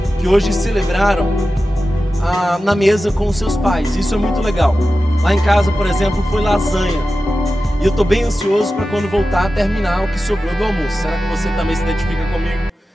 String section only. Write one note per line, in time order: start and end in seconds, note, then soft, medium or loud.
0.00 3.09 E3 medium
0.00 9.17 E4 medium
0.00 9.17 F#4 medium
0.00 3.09 G4 medium
0.00 3.09 B4 medium
3.09 9.17 D3 medium
3.67 10.56 D4 medium
3.71 9.17 C6 medium
9.17 12.70 E3 medium
9.36 12.70 G3 medium
9.56 12.70 B4 medium
9.81 12.70 E4 medium
9.81 12.70 F#5 medium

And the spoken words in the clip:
que hoje celebraram ah, na mesa com os seus pais, isso é muito legal. Lá em casa, por exemplo, foi lasanha. E eu estou bem ansioso para quando voltar terminar o que sobrou do almoço. Será que você também se identifica comigo?